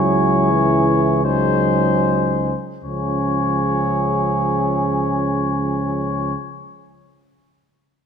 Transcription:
Already playing: bass trombone C#2, euphonium F#3, french horn E4, flugelhorn G#4, trumpet C#5
0.50 euphonium E3
1.24 euphonium F#3, french horn D#4, flugelhorn G#4, trumpet C5
2.84 bass trombone C#2, euphonium F3, french horn C#4, flugelhorn G#4, trumpet C#5

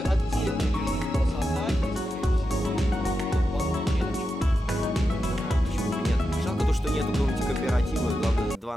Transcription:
Already playing: tine electric piano E3 B3 C#4 D#4 G#4, string section G#4 C#5 G#5 E6
0.05 fingered electric bass G#1, clean electric guitar C#5, kick, closed hi-hat, ride, shaker
0.20 closed hi-hat
0.32 fingered electric bass G#1, tine electric piano E3 B3 C#4 D#4 G#4, clean electric guitar G#5, open hi-hat, shaker
0.47 fingered electric bass G#2, clean electric guitar B4, closed hi-hat, shaker
0.60 kick, snare, closed hi-hat, ride, shaker
0.74 tine electric piano E3 B3 C#4 D#4 A#5, clean electric guitar C#6, closed hi-hat, shaker
0.87 fingered electric bass F#1, clean electric guitar C#5, open hi-hat, shaker
1.02 finger snap, closed hi-hat, shaker
1.14 tine electric piano E3 B3 C#4 D#4 A#4, clean electric guitar C#5, kick, closed hi-hat, ride, shaker
1.29 fingered electric bass F#1, snare
1.41 fingered electric bass D#2, tine electric piano E3 B3 C#4 D#4 G#4, clean electric guitar G#5, open hi-hat, shaker
1.56 clean electric guitar B4, closed hi-hat, shaker
1.69 kick, snare, closed hi-hat, ride, shaker
1.82 fingered electric bass G#2, tine electric piano F#3 A#3 C#4 E4 G#4, clean electric guitar C#5, closed hi-hat, shaker
1.96 clean electric guitar F#4, string section F#4 A#5 C#6, open hi-hat, shaker
2.11 closed hi-hat, shaker
2.23 fingered electric bass G#1, clean electric guitar F#4, kick, closed hi-hat, ride, shaker
2.38 closed hi-hat
2.50 fingered electric bass G#1, tine electric piano F#3 A#3 C#4 E4 G#4, clean electric guitar C#5, open hi-hat, shaker
2.65 fingered electric bass G#2, clean electric guitar E4, closed hi-hat, shaker
2.78 kick, snare, closed hi-hat, ride, shaker
2.92 tine electric piano F#3 A#3 C#4 E4 A#4, clean electric guitar F#5, closed hi-hat, shaker
3.05 fingered electric bass F#1, clean electric guitar F#4, open hi-hat, shaker
3.20 finger snap, closed hi-hat, shaker
3.32 tine electric piano F#3 A#3 C#4 E4 A#4, clean electric guitar F#4, muted fingered electric bass stroke, kick, closed hi-hat, ride, shaker
3.47 fingered electric bass F#1
3.59 fingered electric bass D#2, tine electric piano F#3 A#3 C#4 E4 G#4, clean electric guitar C#5, open hi-hat, shaker
3.74 clean electric guitar E4, closed hi-hat, shaker
3.87 kick, snare, closed hi-hat, ride, shaker
4.00 fingered electric bass G#2, tine electric piano F#3 A#3 C#4 E4 G#4, clean electric guitar F#4, closed hi-hat, shaker
4.14 clean electric guitar F#4, open hi-hat, shaker
4.29 closed hi-hat, shaker
4.41 fingered electric bass G#1, clean electric guitar E4, string section G#4 G#5, kick, closed hi-hat, ride, shaker
4.56 closed hi-hat, shaker
4.68 fingered electric bass G#1, tine electric piano F#3 B3 E4 G#4 D#5, clean electric guitar B4, finger snap, open hi-hat, shaker
4.83 fingered electric bass G#2, clean electric guitar D#4, closed hi-hat, shaker
4.96 kick, snare, closed hi-hat, ride, shaker
5.10 tine electric piano E3 F#3 B3 B4, clean electric guitar E5, closed hi-hat, shaker
5.23 fingered electric bass F#1, clean electric guitar E4, open hi-hat, shaker
5.38 finger snap, closed hi-hat, shaker
5.50 tine electric piano F#3 B3 D#4 E4 B4, clean electric guitar E4, kick, closed hi-hat, ride, shaker
5.65 fingered electric bass F#1, snare, shaker
5.77 fingered electric bass G#2, tine electric piano F#3 B3 E4 G#4, clean electric guitar B3, open hi-hat, shaker
5.92 clean electric guitar E4, closed hi-hat, shaker
6.05 kick, snare, closed hi-hat, ride, shaker
6.19 fingered electric bass D#2, tine electric piano F#3 B3 E4 G#4, clean electric guitar E5, closed hi-hat, shaker
6.32 clean electric guitar E4, open hi-hat, shaker
6.47 fingered electric bass G#2, closed hi-hat, shaker
6.59 fingered electric bass G#1, string section G#4 F#5 D#6, clean electric guitar G#4, kick, closed hi-hat, ride, shaker
6.74 closed hi-hat
6.87 fingered electric bass G#1, tine electric piano F#3 A#3 B3 D#4 G#4, clean electric guitar D#5, open hi-hat, shaker
7.01 fingered electric bass G#2, clean electric guitar F#4, closed hi-hat, shaker
7.14 kick, snare, closed hi-hat, ride, shaker
7.28 tine electric piano F#3 A#3 B3 D#4 A#4, clean electric guitar G#5, closed hi-hat, shaker
7.41 fingered electric bass F#1, clean electric guitar G#4, open hi-hat, shaker
7.56 finger snap, closed hi-hat, shaker
7.68 tine electric piano F#3 A#3 B3 D#4 A#4, clean electric guitar G#4, muted fingered electric bass stroke, kick, closed hi-hat, ride, shaker
7.83 fingered electric bass F#1
7.96 fingered electric bass D#2, tine electric piano F#3 A#3 B3 D#4 G#4, clean electric guitar D#5, open hi-hat, shaker
8.10 clean electric guitar F#4, closed hi-hat, shaker
8.23 kick, snare, closed hi-hat, ride, shaker
8.37 fingered electric bass G#2, tine electric piano E3 B3 C#4 D#4 G#4, clean electric guitar G#4, closed hi-hat, shaker
8.50 clean electric guitar C#5, string section C#5 E6, open hi-hat, shaker

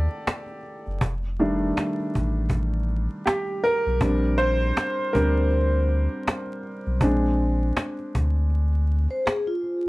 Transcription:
Already playing: upright piano D#3 A3 D4 G4 A4 D5
0.09 cajon slap
0.27 cajon slap
0.46 cajon slap
0.63 cajon slap
0.86 sub bass F#1, cajon slap
1.01 sub bass F1, cajon bass
1.23 cajon slap
1.39 upright piano D#3 G3 A3 D4, cajon slap
1.77 cajon slap
2.00 cajon slap
2.15 sub bass A1, cajon bass
2.50 cajon bass
2.73 cajon slap
2.88 cajon slap
3.09 cajon slap
3.26 upright piano G4, cajon slap
3.46 cajon slap
3.63 upright piano A#4, cajon slap
3.86 sub bass B1, cajon slap
4.01 sub bass A#1, upright piano G3 C4 D4, cajon bass
4.23 cajon slap
4.38 upright piano C5, cajon slap
4.77 cajon slap
4.99 cajon slap
5.13 sub bass D2, upright piano G3 C4 D4 A#4, cajon bass
5.50 cajon slap
5.73 cajon slap
5.89 cajon slap
6.09 cajon slap
6.27 cajon slap
6.46 cajon slap
6.63 cajon slap
6.86 sub bass B1, cajon slap
7.01 sub bass A#1, upright piano G#3 C4 D4, cajon bass
7.23 cajon slap
7.39 cajon slap
7.77 cajon slap
7.99 cajon slap
8.15 sub bass D2, cajon bass
8.36 cajon slap
8.50 cajon slap
8.73 cajon slap
8.88 cajon slap
9.08 vibraphone C5, cajon slap
9.26 vibraphone G#4, cajon slap
9.46 vibraphone F4, cajon slap
9.63 cajon slap

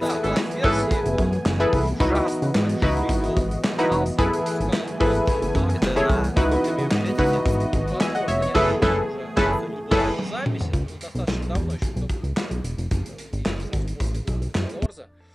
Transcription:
Already playing: analog synth pad E3 A3 B3 G#5, analog polysynth E4 G#4 A4 B4
0.10 closed hi-hat
0.24 analog synth bass G#1, horn section E3 C#4 A4, closed hi-hat
0.37 snare, clap
0.51 closed hi-hat
0.63 analog synth bass G#1, horn section E3 C#4 A4, analog polysynth E4 G#4 A4 B4, kick, open hi-hat
0.79 closed hi-hat
0.91 kick, closed hi-hat
1.06 analog synth bass F#1, closed hi-hat
1.18 analog synth bass F#2, kick, closed hi-hat
1.33 closed hi-hat
1.46 analog synth bass F#1, snare, clap
1.60 analog polysynth E4 G#4 A4 B4, closed hi-hat
1.73 analog synth bass C2, kick, open hi-hat
1.88 closed hi-hat
2.00 analog synth bass C#2, analog polysynth D#4 E4 F#4 B4, analog synth pad F#4 D#5, kick, closed hi-hat
2.15 closed hi-hat
2.28 closed hi-hat
2.42 analog synth bass C#3, closed hi-hat
2.55 analog synth bass G#2, snare, clap
2.69 closed hi-hat
2.82 analog synth bass C#2, analog polysynth D#4 E4 F#4 B4, kick, open hi-hat
2.97 closed hi-hat
3.09 analog synth bass G#1, kick, closed hi-hat
3.24 closed hi-hat
3.37 analog synth bass G#1, kick, closed hi-hat
3.51 closed hi-hat
3.64 snare, clap
3.78 analog polysynth D#4 E4 F#4 B4, closed hi-hat
3.91 analog synth bass F1, closed hi-hat
4.06 closed hi-hat
4.18 analog synth bass F#1, analog synth pad A3 B3 G#5, analog polysynth E4 G#4 A4 B4, kick, closed hi-hat
4.33 closed hi-hat
4.46 closed hi-hat
4.60 analog synth bass G#1, closed hi-hat
4.73 snare, clap
4.88 closed hi-hat
5.00 analog synth bass G#1, analog polysynth E4 G#4 A4 B4, kick, open hi-hat
5.15 closed hi-hat
5.27 kick, closed hi-hat
5.42 analog synth bass F#1, closed hi-hat
5.55 analog synth bass F#2, kick, closed hi-hat
5.70 closed hi-hat
5.82 analog synth bass F#1, snare, clap
5.96 analog polysynth E4 G#4 A4 C#5, closed hi-hat
6.09 analog synth bass C2, kick, closed hi-hat
6.24 closed hi-hat
6.36 analog synth bass C#2, analog polysynth D#4 E4 F#4 B4, analog synth pad F#4 D#5, kick, closed hi-hat
6.51 closed hi-hat
6.64 closed hi-hat
6.78 analog synth bass C#3, closed hi-hat
6.91 analog synth bass G#2, snare, clap
7.06 closed hi-hat
7.18 analog synth bass C#2, analog polysynth D#4 E4 F#4 B4, kick, open hi-hat
7.33 closed hi-hat
7.46 analog synth bass G#1, kick, closed hi-hat
7.60 closed hi-hat
7.73 analog synth bass G#1, kick, closed hi-hat
7.88 closed hi-hat
8.00 analog polysynth E5 G#5, snare, clap
8.15 analog polysynth D#5 F#5, closed hi-hat
8.28 analog synth bass F1, analog polysynth C#5 E5, closed hi-hat
8.42 analog polysynth C#5, closed hi-hat
8.54 analog synth bass F#1, horn section E3 C#4 A4, analog synth pad A3 G#4, analog polysynth E4 G#4 A4 B4, kick, snare, crash
8.82 analog synth bass F#1, horn section E3 C#4 A4, analog polysynth E4 G#4 A4 B4, kick, snare
9.36 analog synth bass F#1, horn section E3 C#4 A4, analog polysynth E4 G#4 A4 B4, kick, snare
9.91 analog synth bass F#1, horn section E3 C#4 A4, analog polysynth E4 G#4 A4 B4, kick, snare, crash
10.19 high tom
10.46 mid tom
10.61 floor tom
10.73 analog synth bass C#2, kick, closed hi-hat
10.88 closed hi-hat
11.01 closed hi-hat
11.15 analog synth bass B1, closed hi-hat
11.28 analog synth bass B1, snare, clap
11.42 closed hi-hat
11.55 analog synth bass E2, kick, closed hi-hat
11.70 closed hi-hat
11.82 kick, closed hi-hat
11.96 analog synth bass B1, closed hi-hat
12.09 kick, closed hi-hat
12.23 analog synth bass C#2, closed hi-hat
12.37 snare, clap
12.51 analog synth bass B1, closed hi-hat
12.64 analog synth bass E1, closed hi-hat
12.78 analog synth bass F1, closed hi-hat
12.91 analog synth bass F#1, kick, closed hi-hat
13.06 closed hi-hat
13.19 closed hi-hat
13.33 analog synth bass G#1, closed hi-hat
13.46 analog synth bass F#1, snare, clap
13.60 closed hi-hat
13.73 analog synth bass G#1, kick, closed hi-hat
13.88 closed hi-hat
14.00 analog synth bass A1, kick, closed hi-hat
14.15 closed hi-hat
14.27 analog synth bass B1, kick, closed hi-hat
14.42 closed hi-hat
14.55 analog synth bass F#2, snare, clap
14.69 closed hi-hat
14.82 analog synth bass E2, kick

